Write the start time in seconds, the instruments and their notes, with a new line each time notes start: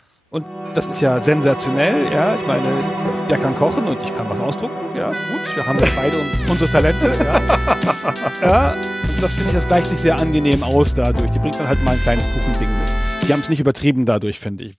0.40 string section E3 G3 F#4, synth texture B4
3.05 upright piano G3 B3
3.11 upright piano E4 F#4
5.12 muted trumpet B4
5.46 muted trumpet D#5
5.74 upright piano G3 B3
5.79 upright bass E2, upright piano E4, muted trumpet E5, kick, closed hi-hat
5.83 upright piano F#4
6.13 closed hi-hat
6.33 upright bass B1
6.46 muted trumpet B4, snare, closed hi-hat
6.66 closed hi-hat
6.76 upright piano G3 B3, closed hi-hat
6.80 upright piano E4, kick
6.85 upright piano F#4
7.14 muted trumpet A4, closed hi-hat
7.48 closed hi-hat
7.82 snare, closed hi-hat
8.16 muted trumpet G4, closed hi-hat
8.35 closed hi-hat
8.45 upright piano G3 B3
8.49 upright bass E2, upright piano E4, muted trumpet B4, kick, closed hi-hat
8.54 upright piano F#4
8.83 closed hi-hat
9.03 upright bass B1, snare
9.17 snare, open hi-hat
9.38 snare
9.45 upright piano G3 B3
9.50 upright piano E4, kick, closed hi-hat
9.55 upright piano F#4
9.72 snare
9.84 closed hi-hat
10.18 closed hi-hat
10.52 upright bass E2, snare, closed hi-hat
10.71 closed hi-hat
10.85 upright bass B1, closed hi-hat
11.05 closed hi-hat
11.14 upright piano A3 C4
11.19 upright bass A1, upright piano E4, kick, closed hi-hat
11.23 upright piano G4
11.53 muted trumpet C5, closed hi-hat
11.73 upright bass E1
11.86 snare, closed hi-hat
12.06 closed hi-hat
12.16 upright piano A3 C4
12.20 upright piano E4, kick, closed hi-hat
12.25 upright piano G4
12.54 muted trumpet A4, closed hi-hat
12.87 closed hi-hat
13.21 snare, closed hi-hat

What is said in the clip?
und das ist ja sensationell, ja. Ich meine, der kann kochen und ich kann was ausdrucken, ja. Gut, wir haben wir beide uns unsere Talente, ja. ja. Und das finde ich, das gleicht sich sehr angenehm aus dadurch. Die bringt dann halt mal ein kleines Kuchending mit. Die haben es nicht übertrieben dadurch, finde ich.